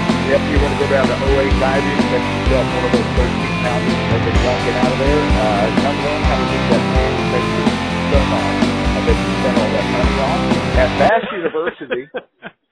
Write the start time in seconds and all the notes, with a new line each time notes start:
Already playing: F2 A3 F4
0.08 F1 F3 A3 C4 F4 A4, snare, open hi-hat
0.32 F1 F3, open hi-hat
0.55 G1 G2 G3 B3 D4 B4, kick, open hi-hat
0.80 G1 B3, open hi-hat
1.03 G1 G3, snare, open hi-hat
1.27 G3 B3 D4 B4, kick, open hi-hat
1.51 B1 G4, kick, open hi-hat
1.74 B3, open hi-hat
1.98 G1 G3 B3 D4 B4, snare, open hi-hat
2.22 G1 G3, open hi-hat
2.45 C2 C3 E3 G3 C4 E4 C5, kick, open hi-hat
2.69 C2 G3, open hi-hat
2.93 E2 E3, snare, open hi-hat
3.16 F1 F2 F3 A3 C4 F4 A4, kick, open hi-hat
3.39 A1 F4, open hi-hat
3.64 A3, open hi-hat
3.87 F1 F3 A3 C4 F4 A4, snare
4.11 F1 F3, mid tom
4.23 floor tom
4.33 G1 G2 D3 G3 B3 D4 B4, kick, crash
4.58 G1 B3, open hi-hat
4.82 G1 G3, snare, open hi-hat
5.04 G3 B3 D4 B4, kick, open hi-hat
5.29 B1 G4, kick, open hi-hat
5.54 B3, open hi-hat
5.76 G1 G3 B3 D4 B4, snare, open hi-hat
5.99 G1 G2 D3 G3, open hi-hat
6.23 C2 C3 E3 G3 C4 E4 C5, kick, open hi-hat
6.48 C2 G3, open hi-hat
6.71 G2 E3, snare, open hi-hat
6.93 F1 F2 C3 F3 A3 C4 F4, kick, open hi-hat
6.97 A4
7.18 A1 F4, open hi-hat
7.42 A3, open hi-hat
7.65 F1 F3 A3 C4 F4 A4, snare, open hi-hat
7.90 F1 F3, open hi-hat
8.11 G1 G2 D3 G3 B3 D4 B4, kick, open hi-hat
8.37 G1 B3, open hi-hat
8.62 G1 G3, snare, open hi-hat
8.84 G3 B3 D4 B4, kick, open hi-hat
9.09 B1 G4, kick, open hi-hat
9.33 B3, open hi-hat
9.54 G1 G3 B3 D4 B4, snare, open hi-hat
9.77 B1 G2 D3 G3, open hi-hat
10.02 C2 C3 E3 G3 C4 E4 C5, kick, open hi-hat
10.27 C2 C4, open hi-hat
10.51 F#1 G3, snare, open hi-hat
10.72 G1 G2 D3 G3 B3 D4 B4, kick, open hi-hat
10.97 B1 G4, open hi-hat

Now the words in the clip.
Yep, you want to go down to OH Ivie and catch yourself one of those 13 pounders that they've been yanking out of there. Uh, come learn how to read that forward facing sonar uh, that you spend all that money on at Bass University.